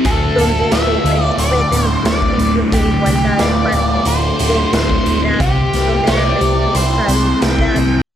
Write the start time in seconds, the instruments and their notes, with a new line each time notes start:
0.04 picked electric bass D1, distorted electric guitar D2, lead electric guitar A4, kick, closed hi-hat
0.38 picked electric bass D1, closed hi-hat
0.71 picked electric bass D1, distorted electric guitar F4, lead electric guitar E5, snare, closed hi-hat
1.04 picked electric bass D2, distorted electric guitar A3, closed hi-hat
1.24 lead electric guitar D5
1.38 picked electric bass D1, distorted electric guitar D3, lead electric guitar D5, closed hi-hat
1.71 picked electric bass D1, distorted electric guitar A2, closed hi-hat
1.86 lead electric guitar C5
2.05 picked electric bass D1, distorted electric guitar D3, lead electric guitar D5, snare, closed hi-hat
2.22 kick
2.37 picked electric bass D1, distorted electric guitar A2, closed hi-hat
2.71 picked electric bass D1, distorted electric guitar D2, lead electric guitar G4, kick, closed hi-hat
3.06 picked electric bass C2, closed hi-hat
3.37 picked electric bass D1, distorted electric guitar F4, lead electric guitar D5, snare, closed hi-hat
3.71 picked electric bass D1, distorted electric guitar A3, closed hi-hat
4.05 picked electric bass D1, distorted electric guitar D3, lead electric guitar C5, closed hi-hat
4.39 picked electric bass D1, distorted electric guitar A2, closed hi-hat
4.72 picked electric bass D1, distorted electric guitar D3, lead electric guitar C5, snare, closed hi-hat
4.90 kick
5.06 picked electric bass D1, distorted electric guitar A2, closed hi-hat
5.40 picked electric bass C2, distorted electric guitar C3, lead electric guitar G4, kick, closed hi-hat
5.73 picked electric bass C2, snare, closed hi-hat
6.07 picked electric bass C2, distorted electric guitar C5, lead electric guitar D5, snare, closed hi-hat
6.41 picked electric bass C2, distorted electric guitar G4, closed hi-hat
6.74 picked electric bass C2, distorted electric guitar E4, lead electric guitar C5, closed hi-hat
7.08 picked electric bass C2, distorted electric guitar C4, closed hi-hat
7.41 picked electric bass C2, distorted electric guitar E4, lead electric guitar G5, snare, closed hi-hat
7.59 kick
7.74 picked electric bass C2, distorted electric guitar C4, closed hi-hat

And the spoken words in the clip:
donde se respeten los principios de igualdad de parte, de publicidad, donde la responsabilidad